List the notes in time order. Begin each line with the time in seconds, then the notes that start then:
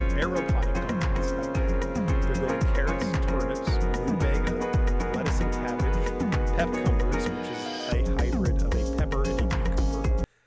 Already playing: C#3 G#3 A#3 C4 C#4 F4 G#4 A#4 C5 C#5
0.09 high conga, shaker
0.22 C#4 G#4 C5, cross-stick, high conga, shaker
0.35 C#4 F4 G#4 C5 C#5, shaker
0.49 kick, shaker
0.62 cross-stick, shaker
0.74 C4 C#4 F4 G#4 C5, high conga, shaker
0.89 cross-stick, mid tom, high conga, shaker
1.01 kick, clap, low conga, shaker
1.15 C4 C#4 F4 G#4 C5, cross-stick, high conga, shaker
1.28 shaker
1.43 shaker
1.54 C4 C#4 F4 G#4 A#4 C5, kick, low conga, shaker
1.68 high conga, shaker
1.82 cross-stick, shaker
1.95 mid tom, high conga, shaker
2.07 C4 C#4 F4 G#4 C5, kick, low conga, shaker
2.22 high conga, shaker
2.34 C#4 G#4 C5, high conga, shaker
2.48 C4 C#4 F4 G#4 A#4, shaker
2.61 kick, shaker
2.75 cross-stick, shaker
2.87 C#4 F4 G#4 C5 C#5, high conga, shaker
3.01 cross-stick, mid tom, high conga, shaker
3.13 kick, clap, low conga, shaker
3.27 C4 C#4 F4 G#4 A#4 C5, cross-stick, high conga, shaker
3.40 shaker
3.55 shaker
3.66 G#3 A#3 B3 D#4 F#4 G#4 A#4, kick, low conga, shaker
3.73 B3
3.81 high conga, shaker
3.94 cross-stick, shaker
4.08 mid tom, high conga, shaker
4.20 B3 D#4 F#4 G#4 A#4, kick, low conga, shaker
4.34 high conga, shaker
4.47 B3 F#4 A#4, cross-stick, high conga, shaker
4.60 B3 D#4 F#4 G#4 B4, shaker
4.74 kick, shaker
4.87 cross-stick, shaker
4.99 B3 D#4 F#4 G#4 A#4, high conga, shaker
5.14 cross-stick, mid tom, high conga, shaker
5.26 kick, clap, low conga, shaker
5.39 B3 D#4 F#4 G#4 A#4, cross-stick, high conga, shaker
5.53 shaker
5.68 shaker
5.79 B3 D#4 F#4 G#4 A#4, kick, low conga, shaker
5.87 B4
5.93 high conga, shaker
6.06 cross-stick, shaker
6.20 mid tom, high conga, shaker
6.32 B3 D#4 F#4 G#4 B4, kick, clap, low conga, shaker
6.47 shaker
6.59 B3 F#4 A#4, cross-stick, high conga, shaker
6.72 B3 D#4 F#4 G#4 C#5, shaker
6.86 kick, reverse cymbal, shaker
7.00 cross-stick, shaker
7.12 B3 D#4 F#4 G#4 A#4, high conga, shaker
7.26 cross-stick, high conga, shaker
7.39 D#5
7.53 F#5
7.66 F5
7.80 D#5
7.92 A#1 G#3 A#3 C#4 G#4 C5, kick, low conga, shaker
8.06 high conga, shaker
8.19 A#1, cross-stick, open hi-hat, shaker
8.32 mid tom, high conga, shaker
8.45 kick, low conga, shaker
8.59 high conga, shaker
8.71 A#1 C#4 G#4 C5, cross-stick, open hi-hat, high conga, shaker
8.86 shaker
8.98 G#1, kick, low conga, shaker
9.12 cross-stick, shaker
9.24 C#4 G#4 C5, open hi-hat, high conga, shaker
9.38 A#1, cross-stick, mid tom, high conga, shaker
9.51 kick, clap, low conga, shaker
9.65 cross-stick, high conga, shaker
9.77 G#1, open hi-hat, shaker
9.93 shaker
10.04 A#1 C#4 G#4 C5, kick, low conga, shaker
10.18 high conga, shaker